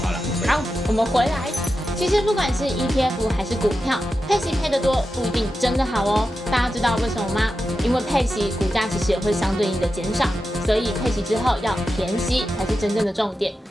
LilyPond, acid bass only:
\new Staff \with { instrumentName = "Acid bass" } { \clef bass \time 4/4 \key f \phrygian \tempo 4 = 147 ges16 f16 r16 f16 r16 ees16 f16 r16 f16 r8 f16 ges16 f16 r16 f16 | r16 ees16 f16 r16 f16 r8 f16 ges16 f16 r16 f16 r16 ees16 f16 r16 | f16 r8 f16 ges16 f16 r16 f16 r16 ees16 f16 r16 f16 r8 f16 | f16 r8 f16 ges16 f16 r16 f16 r16 ges'16 f16 r16 f16 r8 f16 |
ges16 f16 r16 f16 r16 ges'16 f16 r16 f16 r8 f16 ges16 f16 r16 f16 | r16 ges'16 f16 r16 f16 r8 f16 ges16 f16 r16 f16 r16 ges'16 f16 r16 | f16 r8 f16 ges16 f16 r16 f16 r16 ges'16 f16 r16 f16 r8 f16 | f16 r8 f16 ges16 f16 r16 f16 r16 ges'16 f16 r16 f16 r8 f16 | }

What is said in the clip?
好了，好，我们回来。其实不管是 ETF 还是股票，配息配得多不一定真的好哦。大家知道为什么吗？因为配息，股价其实也会相对应的减少，所以配息之后要填息才是真正的重点。